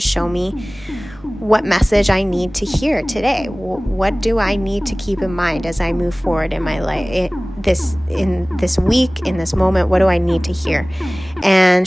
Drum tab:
T2 |-o--o--o--o--o--|o--o--o--o--o--o|--o--o--o--o--o-|-o--o--o--o--o--|

T2 |-o--o--o--o--o--|o--o--o--o--o--o|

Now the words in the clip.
show me what message I need to hear today. What do I need to keep in mind as I move forward in my life? This in this week in this moment what do i need to hear? And